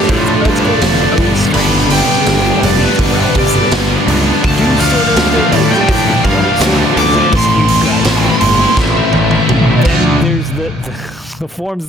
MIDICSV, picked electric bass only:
0, 0, Header, 1, 2, 480
1, 0, Start_track
1, 0, Tempo, 722892
1, 1027, Time_signature, 4, 2, 24, 8
1, 7746, End_track
2, 0, Start_track
2, 0, Title_t, "Picked electric bass"
2, 0, Program_c, 0, 34
2, 62, Note_on_c, 0, 45, 92
2, 216, Note_off_c, 0, 45, 0
2, 302, Note_on_c, 0, 43, 84
2, 455, Note_off_c, 0, 43, 0
2, 542, Note_on_c, 0, 29, 88
2, 695, Note_off_c, 0, 29, 0
2, 782, Note_on_c, 0, 31, 87
2, 935, Note_off_c, 0, 31, 0
2, 1023, Note_on_c, 0, 31, 94
2, 1329, Note_off_c, 0, 31, 0
2, 1506, Note_on_c, 0, 31, 91
2, 1659, Note_off_c, 0, 31, 0
2, 1744, Note_on_c, 0, 29, 89
2, 1897, Note_off_c, 0, 29, 0
2, 1984, Note_on_c, 0, 31, 94
2, 2138, Note_off_c, 0, 31, 0
2, 2227, Note_on_c, 0, 31, 87
2, 2380, Note_off_c, 0, 31, 0
2, 2466, Note_on_c, 0, 31, 90
2, 2619, Note_off_c, 0, 31, 0
2, 2702, Note_on_c, 0, 37, 92
2, 2857, Note_off_c, 0, 37, 0
2, 2949, Note_on_c, 0, 38, 96
2, 3254, Note_off_c, 0, 38, 0
2, 3426, Note_on_c, 0, 38, 94
2, 3580, Note_off_c, 0, 38, 0
2, 3669, Note_on_c, 0, 45, 86
2, 3822, Note_off_c, 0, 45, 0
2, 3909, Note_on_c, 0, 45, 98
2, 4061, Note_off_c, 0, 45, 0
2, 4146, Note_on_c, 0, 43, 90
2, 4299, Note_off_c, 0, 43, 0
2, 4380, Note_on_c, 0, 38, 88
2, 4535, Note_off_c, 0, 38, 0
2, 4624, Note_on_c, 0, 38, 91
2, 4778, Note_off_c, 0, 38, 0
2, 4866, Note_on_c, 0, 33, 97
2, 5172, Note_off_c, 0, 33, 0
2, 5344, Note_on_c, 0, 33, 96
2, 5499, Note_off_c, 0, 33, 0
2, 5589, Note_on_c, 0, 31, 90
2, 5741, Note_off_c, 0, 31, 0
2, 5822, Note_on_c, 0, 33, 102
2, 5977, Note_off_c, 0, 33, 0
2, 6068, Note_on_c, 0, 33, 85
2, 6221, Note_off_c, 0, 33, 0
2, 6310, Note_on_c, 0, 33, 92
2, 6462, Note_off_c, 0, 33, 0
2, 6544, Note_on_c, 0, 38, 93
2, 6770, Note_off_c, 0, 38, 0
2, 7746, End_track
0, 0, End_of_file